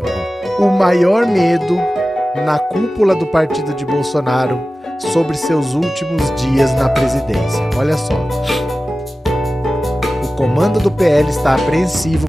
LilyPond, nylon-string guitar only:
\new Staff \with { instrumentName = "Nylon-string guitar" } { \time 4/4 \key b \mixolydian \tempo 4 = 78 cis''8 b'8 cis''16 r8 b'16 r8 dis''8 r8 gis'16 r16 | a'8 gis'8 a'16 r8 gis'16 r8 a'8. r8. | b'8 a'8 b'16 r8 a'16 r8 b'8 r8 gis'16 r16 | a'8 gis'8 a'16 r8 gis'16 r8 a'8. r8. | }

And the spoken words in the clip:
ó. O maior medo na cúpula do partido de Bolsonaro sobre seus últimos dias na presidência. Olha só. O comando do PL está apreensivo